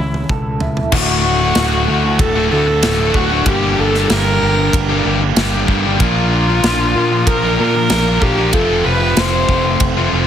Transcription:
Already playing: A2 E4
0.00 C#2 C#4
0.14 high tom
0.29 C#2 A4, kick, mid tom
0.60 E4, floor tom
0.77 floor tom
0.92 D1 D2 A2 D3 A3 F#4, kick, crash
1.24 A2 D3 A3 F#4
1.41 D3 A3 F#4
1.55 D1 D2 A2 D3 A3 F#4, snare, ride bell
1.87 D2 A2 D3 A3 F#4
2.03 D3 A3 F#4, muted overdriven electric guitar stroke
2.19 D1 A4, kick, ride bell
2.36 D3 A3 F#4
2.51 D2 A2 D3 A3 F#4 A4
2.67 D3 A3 F#4, muted overdriven electric guitar stroke
2.81 D1 D2 A2 D3 A3 F#4, snare, ride bell
2.99 D3 A3 F#4
3.12 D1 D2 A2 D3 A3 F#4, kick
3.30 D3 A3 F#4
3.46 G1 G2 D3 G3 A#3 D4 G4, kick, ride bell
3.78 G1 G3 A#3 D4 G4 A4
3.94 G3 A#3 D4 G4, snare
4.10 G1 G2 D3 G3 A#3 D4 G4 A#4, snare, ride bell
4.42 G1 G3 A#3 D4 G4
4.58 G3 A#3 D4 G4, muted overdriven electric guitar stroke
4.73 G1, kick, ride bell
4.90 G3 A#3 D4 G4
5.05 G1 G3 A#3 D4 G4
5.22 G3 A#3 D4 G4, muted overdriven electric guitar stroke
5.36 G1 G2 D3 G3 A#3, snare, ride bell
5.41 D4 G4
5.54 G3 A#3 D4 G4
5.67 G1 G2 D3 G3 A#3 D4 G4, kick
5.86 G3 A#3 D4 G4
6.00 A#1 A#2 F3 A#3 D4 F4 A#4, kick, ride bell
6.34 A#3 D4 F4 A#4
6.48 A#3 D4 F4 A#4
6.63 A#1 A#2 F3 A#3 D4 F4 A#4, snare, ride bell
6.95 A#2 A#3 D4 F4 A#4
7.11 A#3 D4 F4 A#4, muted overdriven electric guitar stroke
7.27 A#1 A#4, kick, ride bell
7.44 A#3 D4 F4 A#4
7.59 A#2 A#3 D4 F4 A#4
7.75 A#3 D4 F4 A#4, muted overdriven electric guitar stroke
7.90 A#1 A#2 F3 A#3 D4 F4 A#4, snare, ride bell
8.06 A#3 D4 F4 A#4
8.20 A#1 A#2 F3 A#3 D4 F4 G4 A#4, kick
8.37 A#3 D4 F4 A#4
8.53 F1 F2 C3 F3 A3 C4 F4 A4, kick, ride bell
8.84 F1 F3 A3 C4 F4 B4
9.01 F3 A3 C4 F4
9.16 F1 F2 C3 F3 A3 C4 F4 C5, snare, ride bell
9.48 F1 F3 A3 C4 F4, kick
9.65 F3 A3 C4 F4, muted overdriven electric guitar stroke
9.80 F1, kick, ride bell
9.97 F3 A3 C4 F4
10.13 F1 F3 A3 C4 F4

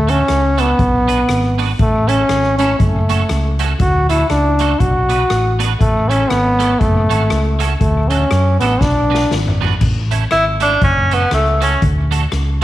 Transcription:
Already playing: D2 A3
0.07 A3 C#4 D4 F#4 A4, closed hi-hat
0.28 C#2, cross-stick, closed hi-hat
0.58 A3 B3 D4 F#4 A4, closed hi-hat
0.79 B1, kick, closed hi-hat
1.08 B3 D4 F#4 B4, closed hi-hat
1.29 G#1, cross-stick, closed hi-hat
1.58 B3 D4 F#4 B4, open hi-hat
1.79 A1 A3, kick, closed hi-hat
2.08 A3 C#4 E4 A4, closed hi-hat
2.29 G#1, cross-stick, closed hi-hat
2.58 A3 C#4 E4 A4, closed hi-hat
2.79 F#1 A3, kick, closed hi-hat
3.09 A3 C#4 F#4 A4, closed hi-hat
3.29 C#2, cross-stick, closed hi-hat
3.59 A3 C#4 F#4 A4, closed hi-hat
3.80 D2 F#4, kick, closed hi-hat
4.09 A3 D4 E4 F#4 A4, closed hi-hat
4.30 C#2 D4, cross-stick, closed hi-hat
4.59 A3 D4 F#4 A4, closed hi-hat
4.80 B1 F#4, kick, closed hi-hat
5.09 B3 D4 F#4 B4, closed hi-hat
5.30 A1, cross-stick, closed hi-hat
5.59 B3 D4 F#4 B4, closed hi-hat
5.79 A1 A3, kick, closed hi-hat
6.09 A3 C#4 E4 A4, closed hi-hat
6.29 G#1 B3, cross-stick, closed hi-hat
6.59 A3 C#4 E4 A4, closed hi-hat
6.79 F#1 A3, kick, closed hi-hat
7.10 G#1 A3 C#4 F#4 A4, closed hi-hat
7.30 C#2, cross-stick, closed hi-hat
7.59 A3 C#4 F#4 A4, closed hi-hat
7.79 D2 A3, kick, closed hi-hat
8.09 A3 C#4 D4 F#4 A4, closed hi-hat
8.31 F#2, cross-stick, closed hi-hat
8.60 A1 A3 B3 D4 F#4 A4, closed hi-hat
8.81 B1 D4, kick, snare
9.10 B3 D4 F#4 B4
9.15 snare
9.31 G#1, snare
9.47 floor tom
9.61 B3 D4 F#4 B4, floor tom
9.81 A1, kick, crash
10.11 A3 C#4 E4 A4, closed hi-hat
10.31 G#1 E4, cross-stick, closed hi-hat
10.60 A3 C#4 D4 E4 A4, closed hi-hat
10.82 F#1 C#4, kick, closed hi-hat
11.11 A3 B3 C#4 F#4 A4, closed hi-hat
11.31 C#2 A3, cross-stick, closed hi-hat
11.61 A3 C#4 F#4 A4, closed hi-hat
11.82 D2, kick, closed hi-hat
12.11 A3 D4 F#4 A4, closed hi-hat
12.32 C#2, cross-stick, closed hi-hat

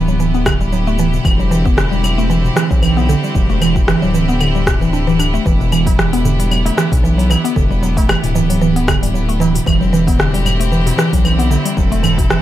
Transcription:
Already playing: D1 D3 B3 E4 G4
0.08 F#3, shaker
0.20 E3, shaker
0.34 B3, shaker
0.46 D3, kick, cross-stick, claves, shaker
0.61 G3, shaker
0.72 F#3, shaker
0.87 A3, shaker
0.99 E3, shaker
1.13 B2, shaker
1.25 E1 E3 C4, kick, claves, shaker
1.39 F#3, shaker
1.51 E3, shaker
1.65 B3, kick, shaker
1.77 D3, cross-stick, shaker
1.91 G3, shaker
2.04 F#3, claves, shaker
2.18 A3, shaker
2.30 E3, shaker
2.44 B2, shaker
2.56 E3, cross-stick, shaker
2.71 B1 F#3, kick, shaker
2.82 E3, claves, shaker
2.97 B3, shaker
3.09 D3, shaker
3.24 G3, shaker
3.35 E1 F#3, kick, shaker
3.50 A3, shaker
3.62 E3, claves, shaker
3.76 B2, kick, shaker
3.88 E3, cross-stick, shaker
4.02 D1 F#3, shaker
4.14 E3, shaker
4.29 B3, shaker
4.41 D3, claves, shaker
4.55 G3, shaker
4.67 B2, kick, cross-stick, shaker
4.81 E3, shaker
4.93 D4, shaker
5.07 E3, shaker
5.19 D4, claves, shaker
5.34 A3, shaker
5.46 E1 E3 B3, kick, shaker
5.61 B2, shaker
5.72 E3, claves, shaker
5.86 F#3, kick, open hi-hat, tabla na, shaker
5.99 E3, cross-stick, shaker
6.13 B3, open hi-hat, shaker
6.25 D3, tabla tin, tabla ge, shaker
6.39 G3, open hi-hat, shaker
6.51 F#3, claves, shaker
6.65 A3, open hi-hat, tabla na, tabla tin, shaker
6.77 E3, cross-stick, shaker
6.92 B1 B2, kick, open hi-hat, shaker
7.04 E3, shaker
7.18 F#3, open hi-hat, shaker
7.30 E3, tabla na, claves, shaker
7.44 B3, open hi-hat, tabla tin, shaker
7.56 E1 D3, kick, shaker
7.71 G3, shaker
7.83 F#3, shaker
7.97 A3, kick, open hi-hat, tabla na, tabla tin, shaker
8.09 E3, cross-stick, claves, shaker
8.23 D1 B2, open hi-hat, shaker
8.35 E3, tabla tin, tabla ge, shaker
8.50 F#3, open hi-hat, shaker
8.61 E3, shaker
8.76 B3, open hi-hat, tabla tin, shaker
8.88 D3, kick, cross-stick, tabla tin, claves, shaker
9.02 G3, open hi-hat, tabla ge, shaker
9.14 F#3, shaker
9.29 A3, open hi-hat, shaker
9.40 E3, tabla na, shaker
9.55 B2, open hi-hat, shaker
9.66 E1 D3 E3 C4 E4 G4, kick, claves, shaker
9.81 F#3, shaker
9.93 E3, shaker
10.07 B3, kick, open hi-hat, tabla na, shaker
10.19 D3, cross-stick, shaker
10.34 G3, open hi-hat, shaker
10.45 F#3, tabla tin, tabla ge, claves, shaker
10.60 A3, open hi-hat, shaker
10.72 E3, shaker
10.86 B2, open hi-hat, tabla na, tabla tin, shaker
10.98 E3, cross-stick, shaker
11.13 B1 F#3, kick, open hi-hat, shaker
11.25 E3, claves, shaker
11.39 B3, open hi-hat, shaker
11.51 D3, tabla na, shaker
11.65 G3, open hi-hat, tabla tin, shaker
11.77 E1 F#3 A4, kick, shaker
11.92 A3, open hi-hat, shaker
12.03 E3, tabla ge, claves, shaker
12.18 B2, kick, open hi-hat, tabla na, tabla tin, shaker
12.30 E3, cross-stick, shaker

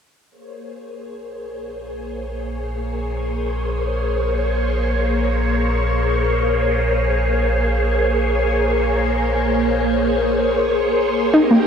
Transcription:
0.30 A#1 A#3 G#4 C5 C#5
11.34 C2 C4 D#4 G4 A#4 D#5
11.51 A#3

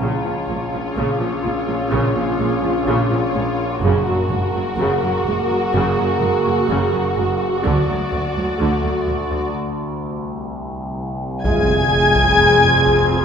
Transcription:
0.00 A#1 A#2 C#3 C#4 F4 G#4 C#5
0.25 A#2 F3
0.48 A#1 A#2 G#3
0.73 A#2 F3
0.96 A#1 A#2 C#3
1.20 A#2 F3
1.44 A#1 A#2 G#3
1.66 A#2 F3
1.90 A#1 A#2 C#3
2.15 A#2 F3
2.39 A#1 A#2 G#3
2.63 A#2 F3
2.87 A#1 A#2 C#3
3.11 A#2 F3
3.35 A#1 A#2 G#3
3.82 F#1 F#2 C#3 A#3 F#4 G#4 A#4
4.07 F#2 F#3
4.30 F#1 F#2 G#3
4.55 F#2 F#3
4.78 F#1 F#2 C#3
5.02 F#2 F#3
5.25 F#1 F#2 G#3
5.49 F#2 F#3
5.73 F#1 F#2 C#3
5.98 F#2 F#3
6.20 F#1 F#2 G#3
6.44 F#2 F#3
6.67 F#1 F#2 C#3
6.92 F#2 F#3
7.17 F#1 F#2 G#3
7.63 D2 D3 A3 F#4 D5
7.88 D2 F#3
8.11 D2 A3
8.36 D2 F#3
8.59 D2 D3
8.83 D2 F#3
9.07 D2 A3
9.30 D2 F#3
9.55 C2
11.44 F1 F2 G#3 C4 F4 G#4 G#5 G#6, taiko, impact
12.15 taiko
12.40 taiko low-mid
12.64 taiko low-mid
12.87 taiko

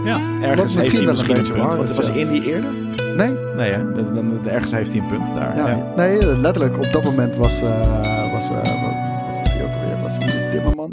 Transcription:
Already playing: A2 A3 E4 B4 E5
0.16 E4
0.54 A3 B3 E4
0.96 B4
1.35 A3 B3 E4 A4
2.98 B2 B3 D4 A4 B4 D5
3.78 A3 B3 D4
4.59 A3 B3 D4
5.00 A5
5.21 F#5
5.41 E5
5.60 D5
6.21 B2 D3 B3 F#4 B4 C#5, kick, crash
6.61 F#3 C#4, closed hi-hat
6.84 C#5
7.02 D4, snare, closed hi-hat
7.43 C#4 F#4 E5, kick, closed hi-hat
7.63 closed hi-hat
7.83 D4, kick, closed hi-hat
8.05 F#5
8.24 C#4, closed hi-hat
8.64 B3 D4 F#5, snare, closed hi-hat
9.04 F#4, closed hi-hat
9.45 B2 A4 D5 E5, kick, closed hi-hat
9.86 F#3 B3, closed hi-hat
10.22 E5
10.26 D4 D5, snare, closed hi-hat
10.67 B3 F#4, kick, closed hi-hat

